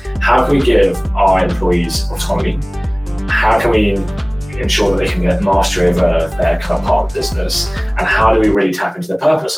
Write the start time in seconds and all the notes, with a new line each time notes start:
Already playing: G2 D3
0.05 G1 G4, closed hi-hat, shaker
0.15 G3, kick, closed hi-hat, shaker
0.38 G1 F3, open hi-hat, shaker
0.50 G1 G3, clap, closed hi-hat, shaker
0.60 A3, kick, clap, closed hi-hat, shaker
0.72 G1, shaker
0.83 open hi-hat, shaker
0.94 G1 G4, closed hi-hat, shaker
1.05 G3, kick, closed hi-hat, shaker
1.27 G1 F3, open hi-hat, shaker
1.39 G1 G3, closed hi-hat, shaker
1.50 A3, kick, clap, closed hi-hat, shaker
1.62 G1, shaker
1.72 kick, open hi-hat, shaker
1.84 G1 G4, closed hi-hat, shaker
1.95 G3, kick, closed hi-hat, shaker
2.17 G1 F3, open hi-hat, shaker
2.29 G1 G3, closed hi-hat, shaker
2.39 A3, kick, clap, closed hi-hat, shaker
2.51 G1, shaker
2.62 open hi-hat, shaker
2.73 G1 G4, closed hi-hat, shaker
2.84 G3, kick, closed hi-hat, shaker
3.06 G1 F3, open hi-hat, shaker
3.18 G1 G3, closed hi-hat, shaker
3.29 A3, kick, clap, closed hi-hat, shaker
3.41 G1, shaker
3.51 open hi-hat, shaker
3.63 G1 G4, closed hi-hat, shaker
3.74 G3, kick, closed hi-hat, shaker
3.96 G1 F3, open hi-hat, shaker
4.08 G1 G3, clap, closed hi-hat, shaker
4.18 A3, kick, clap, closed hi-hat, shaker
4.30 G1, shaker
4.41 open hi-hat, shaker
4.53 G1 G4, closed hi-hat, shaker
4.63 G3, kick, closed hi-hat, shaker
4.86 G1 F3, open hi-hat, shaker
4.97 G1 G3, closed hi-hat, shaker
5.08 A3, kick, clap, closed hi-hat, shaker
5.20 G1, shaker
5.30 kick, open hi-hat, shaker
5.42 G1 G4, closed hi-hat, shaker
5.53 G3, kick, closed hi-hat, shaker
5.65 shaker
5.75 G1 F3, open hi-hat, shaker
5.87 G1 G3, closed hi-hat, shaker
5.98 A3, kick, clap, closed hi-hat, shaker
6.09 G1, shaker
6.20 open hi-hat, shaker
6.32 G1 G4, closed hi-hat, shaker
6.42 G3, kick, closed hi-hat, ride, shaker
6.65 G1 F3, open hi-hat, ride, shaker
6.76 G1 G3, closed hi-hat, shaker
6.87 A3, kick, clap, closed hi-hat, ride, shaker
6.99 G1, shaker
7.10 open hi-hat, ride, shaker
7.21 G1 G4, closed hi-hat, shaker
7.32 G3, kick, closed hi-hat, ride, shaker
7.54 G1 F3, open hi-hat, ride, shaker
7.66 G1 G3, clap, closed hi-hat, shaker
7.77 A3, kick, clap, closed hi-hat, ride, shaker
7.88 G1, shaker
7.99 open hi-hat, ride, shaker
8.11 G1 G4, closed hi-hat, shaker
8.21 G3, kick, closed hi-hat, ride, shaker
8.44 G1 F3, open hi-hat, ride, shaker